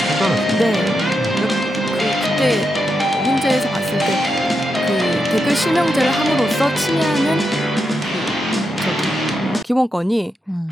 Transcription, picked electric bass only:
0.00 C1
0.25 C1
0.49 C1
0.75 C1
1.00 C1
1.50 G1
2.00 G1
2.26 G1
2.50 G1
2.76 G1
3.01 G1
3.50 G1
4.00 F1
4.25 F1
4.50 F1
4.75 F1
5.00 F1
5.50 A1
6.01 G1
6.26 G1
6.51 G1
6.76 G1
7.02 G1
7.52 D2
8.03 C1
8.28 F1
8.53 C1
8.78 D1
9.04 D#1
9.29 C1

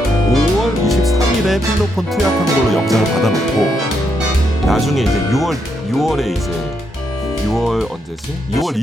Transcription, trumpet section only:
0.33 B4 C#5 D5 F5
1.20 B4 C#5 D5 F5
1.63 A4 C#5 E5 A5
2.48 A4 C#5 E5 F#5
3.76 B4 C#5 E5 G5
4.20 C5 D5 D#5 F#5

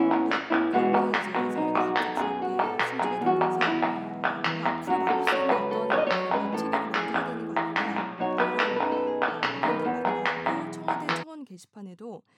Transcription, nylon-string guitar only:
Already playing: C#4
0.10 B3 C#4 E4
0.30 muted nylon-string guitar stroke
0.50 B3 C#4 E4
0.73 B2 E3 G#3 B3 F#4
0.93 G#3 B3 F#4
1.14 muted nylon-string guitar stroke
1.35 G#3 B3 F#4
1.55 B2 D#4
1.78 F#4
2.00 A4
2.21 G#4
2.42 F#4
2.63 A4
3.04 G#4
3.21 E2
3.26 F#4
3.67 E4
3.84 G#3 B3
4.87 F#3 F#4
5.10 A4
5.32 C#5
5.51 B4
5.71 A4
5.93 C#5
5.98 D#5
6.07 C#5
6.11 F#3
6.32 G#3 B4
6.53 A2 A4
6.95 G#4
7.78 G#2
7.98 A2
8.19 B2 D#4 F#4 C#5
8.40 B4
8.62 A4
8.76 B4
8.82 D#4
8.92 A4
9.07 G#4
9.28 A4
9.43 C#3
9.65 D#3 B4
9.85 E2 B3
10.08 G#4
10.48 E4

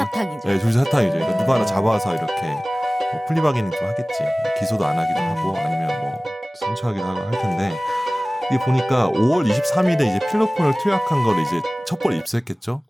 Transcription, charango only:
Already playing: D5 F#5
0.13 B4 D5 F#5
0.49 B4 D5 F#5
0.66 D5 F#5
0.85 G4 B4 D5 G5 B5
1.19 B4 D5 G5 B5
1.39 B4 D5 B5
1.55 G4 B4 D5 G5 B5
1.92 B4 D5 G5 B5
2.10 B4 D5 B5
2.28 G4 B4 D5 G5 B5
2.64 B4 D5 G5 B5
2.83 B4 D5 B5
3.00 G4 B4 D5 B5
3.36 B4 D5 G5 B5
3.54 B4 D5 B5
3.71 B4 D5 F#5
4.09 B4 D5 F#5
4.26 D5 F#5
4.44 B4 D5 F#5
4.81 B4 D5 F#5
4.98 D5 F#5
5.15 B4 D5 F#5
5.53 B4 D5 F#5
5.72 D5 F#5
5.89 B4 D5 F#5
6.25 B4 D5 F#5
6.43 D5 F#5
6.61 G4 B4 D5 G5 B5
6.98 B4 D5 G5 B5
7.15 B4 D5 B5
7.32 G4 B4 D5 G5 B5
7.70 B4 D5 G5 B5
7.88 B4 D5 B5
8.06 G4 B4 D5 G5 B5
8.42 B4 D5 G5 B5
8.61 B4 D5 B5
8.78 G4 B4 D5 G5 B5
9.14 B4 D5 G5 B5
9.32 B4 D5 B5
9.49 A4 C5 D5 F#5 A5
9.85 A4 C5 F#5 A5
10.03 A4 C5 A5
10.20 A4 C5 D5 F#5 A5
10.56 A4 C5 F#5 A5
10.74 A4 C5 A5
10.91 B4 D5 F#5
11.29 B4 D5 F#5
11.46 D5 F#5
11.64 B4 D5 F#5
12.00 B4 D5 F#5
12.19 D5 F#5

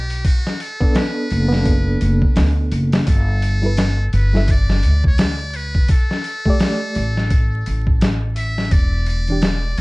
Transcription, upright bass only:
Already playing: B1
1.32 F#1
2.02 F#1
2.37 D2
2.72 F#1
3.07 G1
4.14 G1
4.85 D2
6.96 A1
7.67 A1
8.72 E1

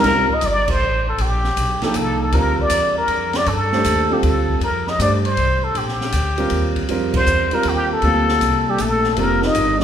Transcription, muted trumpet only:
Already playing: A#4
0.34 D#5
0.46 D5
0.70 C5
1.08 A4
1.21 G4
1.85 G4
1.96 A4
2.22 A4
2.34 A#4
2.61 D5
2.98 A#4
3.37 D5
3.48 A4
4.13 G4
4.19 G4
4.24 A4
4.63 A#4
4.89 D#5
5.02 D5
5.25 C5
5.64 A4
5.77 G4
7.16 C5
7.54 A#4
7.69 G4
7.93 A4
8.70 G4
8.81 A4
9.20 A#4
9.46 D#5

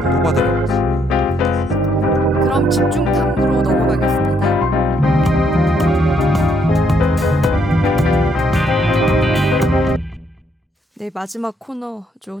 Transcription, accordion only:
5.02 D#5 G5 C6 D#6
5.86 F5 C#6
6.69 D#5 G#5 C6
7.52 F5 G5 B5 D6
8.35 D#5 C6 D#6

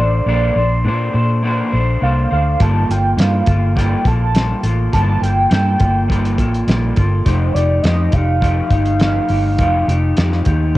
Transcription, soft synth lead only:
0.00 D5
2.02 F5
2.32 F5
2.62 A5
2.91 G5
3.19 F5
3.77 G5
4.07 A5
4.93 A5
5.22 G5
7.25 C5
7.54 D5
7.83 D#5
8.13 F5

